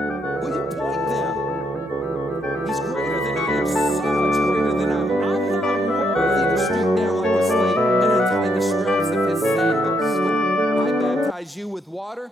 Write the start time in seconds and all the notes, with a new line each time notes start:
Already playing: D2 A3 A4 F#6
0.09 F#3 F#4 G5 D6
0.22 C#2 C#3 A4 F#5 C#6
0.36 E3 C#5 E6
0.50 C#3 A4 E5 C#6
0.65 E3 C#5 E6
0.79 C#2 C#3 A4 A5 C#6
0.93 E3 C#5 E6
1.07 C#3 A4 C#6
1.21 E3 C#5 E6
1.34 C#2 C#3 A4 C#6
1.48 E3 C#5 E6
1.61 C#3 A4 C#6
1.75 E3 C#5 E6
1.88 C#2 C#3 A4 C#6
2.02 E3 G4 E6
2.16 C#3 A4 C#6
2.28 E3 G4 E6
2.42 C#2 C#3 A4 G5 C#6
2.55 E3 G4 E6
2.68 C#3 A4 A5 C#6
2.81 E3 G4 E6
2.94 C#2 C#3 A4 B5 C#6
3.07 E3 G4 E6
3.20 C#3 A4 C#6
3.34 E3 G4 C#6 E6
3.47 D2 A3 A4 B5 F#6
3.61 F#3 F#4 D6
3.75 A3 A4 A5 F#6
3.89 F#3 F#4 D6
4.02 D2 A3 A4 D6 F#6
4.16 F#3 F#4 D6
4.29 A3 A4 F#6
4.41 F#3 F#4 D6
4.54 D2 A3 A4 F#6
4.68 F#3 F#4 D6
4.80 A3 A4 F#6
4.95 F#3 F#4 D6
5.08 G2 B3 B4 B5
5.21 G3 D5 D6
5.34 B3 B4 B5
5.48 G3 D5 D6
5.62 G2 B3 B4 D5 B5
5.75 G3 D5 D6
5.88 B3 B4 E5 B5
6.02 G3 D5 D6
6.15 C#2 E3 B4 F#5 C#6
6.28 G3 C#5 E6
6.42 E3 B4 C#6
6.55 G3 C#5 G5 E6
6.68 F#2 A3 A4 A5
6.82 F#3 F#4 C#6
6.96 A3 A4 A5
7.09 F#3 F#4 C#6
7.23 F#2 A3 A4 C#5 A5
7.36 F#3 F#4 C#6
7.49 A3 A4 D5 A5
7.63 F#3 F#4 C#6
7.75 B2 A3 A4 E5 B5
7.89 F#3 B4 D6
8.02 A3 A4 B5
8.16 F#3 B4 F#5 D6
8.30 G2 G3 B4 B5
8.43 F#3 D5 D6
8.57 G3 B4 B5
8.71 F#3 D5 D6
8.84 G2 G3 B4 D5 G6
8.98 E3 G4 E6
9.12 G3 B4 E5 G6
9.25 E3 G4 E6
9.40 A2 C#3 A4 E6
9.44 C#5
9.55 E3 C#5 F#5 C#6
9.70 C#3 A4 E5 E6
9.84 E3 C#5 C#6
9.97 D3 A3 A4 F#6
10.02 D5
10.13 F#3 F#4 D6
10.27 A3 A4 F#6
10.42 F#3 F#4 D6
10.57 D3 A3 A4 F#6
10.72 F#4 D6
10.86 B3 A4 F#6
11.01 F#4 D6
11.15 D3 C#4 A4 F#6